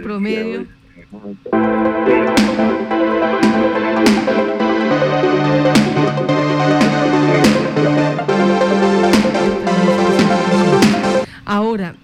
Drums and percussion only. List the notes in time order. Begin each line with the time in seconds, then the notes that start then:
2.37 snare
3.43 snare
4.06 snare
5.75 snare
6.81 snare
7.44 snare
9.13 snare
10.19 snare
10.82 snare